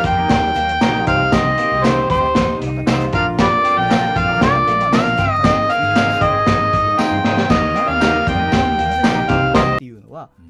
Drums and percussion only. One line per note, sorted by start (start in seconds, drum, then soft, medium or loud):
0.04 kick loud
0.04 closed hi-hat medium
0.29 kick medium
0.29 snare loud
0.29 closed hi-hat medium
0.29 tambourine medium
0.56 closed hi-hat medium
0.69 closed hi-hat medium
0.81 snare loud
0.81 closed hi-hat medium
0.81 tambourine loud
1.07 kick medium
1.07 closed hi-hat medium
1.32 kick loud
1.32 snare loud
1.32 closed hi-hat loud
1.32 tambourine medium
1.58 closed hi-hat medium
1.84 snare loud
1.84 closed hi-hat medium
1.84 tambourine loud
2.10 kick loud
2.10 closed hi-hat medium
2.35 kick loud
2.35 snare loud
2.35 closed hi-hat medium
2.35 tambourine medium
2.62 closed hi-hat medium
2.87 snare loud
2.87 closed hi-hat medium
2.87 tambourine loud
3.00 closed hi-hat soft
3.13 kick medium
3.13 closed hi-hat medium
3.39 kick loud
3.39 snare loud
3.39 closed hi-hat loud
3.39 tambourine medium
3.65 closed hi-hat medium
3.90 snare loud
3.90 closed hi-hat medium
3.90 tambourine loud
4.16 kick loud
4.16 closed hi-hat medium
4.41 kick loud
4.41 snare loud
4.41 closed hi-hat medium
4.41 tambourine medium
4.68 closed hi-hat medium
4.81 closed hi-hat medium
4.93 snare loud
4.93 closed hi-hat medium
4.93 tambourine medium
5.05 closed hi-hat soft
5.18 kick medium
5.18 snare soft
5.18 closed hi-hat medium
5.44 kick loud
5.44 snare loud
5.44 closed hi-hat loud
5.44 tambourine medium
5.70 closed hi-hat medium
5.95 snare loud
5.95 closed hi-hat medium
5.95 tambourine medium
6.21 kick medium
6.21 closed hi-hat medium
6.47 kick loud
6.47 snare loud
6.47 closed hi-hat medium
6.47 tambourine medium
6.73 kick medium
6.73 closed hi-hat medium
6.99 snare medium
6.99 tambourine loud
7.24 snare medium
7.37 snare medium
7.50 kick loud
7.50 snare loud
7.50 crash medium
7.50 tambourine medium
7.76 closed hi-hat medium
8.01 snare loud
8.01 closed hi-hat medium
8.01 tambourine loud
8.27 kick loud
8.27 closed hi-hat medium
8.52 kick loud
8.52 snare loud
8.52 closed hi-hat medium
8.52 tambourine medium
8.79 closed hi-hat medium
8.91 closed hi-hat medium
9.04 snare loud
9.04 closed hi-hat loud
9.04 tambourine medium
9.29 kick medium
9.29 snare soft
9.29 closed hi-hat medium
9.54 kick loud
9.54 snare loud
9.54 closed hi-hat loud
9.54 tambourine medium